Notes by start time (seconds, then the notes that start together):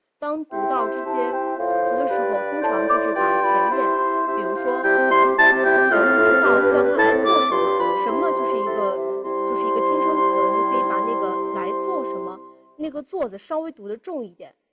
0.51 C3 E4 C5 E5 G5
0.79 E4 C5 C6
1.05 C3 E4 C5 A5
1.32 E4 C5 G5
1.58 A2 F4 C5 F5
1.84 F4 C5
2.09 G2 G4 B4 D5
2.34 G4 B4
2.61 A2 E4 C5 A5
2.87 E4 C5 D6
3.15 G2 F4 D5 G5 C6
3.42 F4 D5 B5
3.70 C3 E4 C5 E5 C6
3.98 E4 C5
4.27 C3 E4 C5 E5
4.55 E4 C5 F5
4.83 C3 G3 E4 E5 G5
4.97 C4 G4 C5
5.10 G3 E4 E5 C6
5.24 C4 G4 C5
5.37 C3 G3 E4 E5 A5
5.50 C4 G4 C5
5.64 G3 E4 E5 G5
5.77 C4 G4 C5
5.91 A2 A3 F4 A4 F5
6.04 C4 A4 C5
6.18 A3 F4 A4
6.30 C4 A4 C5
6.43 G2 B3 G4 D5
6.58 D4 B4
6.71 B3 G4 D5
6.84 D4 B4
6.96 A2 A3 E4 A4 A5
7.10 C4 A4 C5
7.24 A3 E4 A4 D6
7.37 C4 A4 C5
7.51 G2 F3 F4 B4 C6
7.66 G3 G4 D5
7.79 F3 F4 B4 B5
7.93 G3 G4 D5
8.07 C3 E3 E4 E5 C6
8.22 G3 G4 C5
8.36 E3 E4 E5
8.51 G3 G4 C5
8.65 C3 E3 A4 E5
8.81 G3 C5
8.95 E3 G4 E5
9.10 G3 C5
9.24 C3 G3 E4 C5 C6